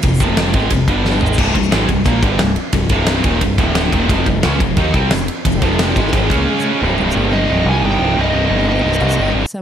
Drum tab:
CC |--------|x-------|--------|--------|
RD |xxxxxx--|-xxxxxxx|xxxxxxxx|xxxxxxxx|
SD |--o---o-|--o---o-|--o---o-|--o---o-|
FT |-------o|--------|--------|--------|
BD |oo-ooo--|oo-ooo--|oo-ooo-o|oo-ooo--|

CC |--------|--------|--------|
RD |xxxxxx--|--------|--------|
SD |--o-----|--------|--------|
FT |--------|--------|--------|
BD |oo-ooo--|--------|--------|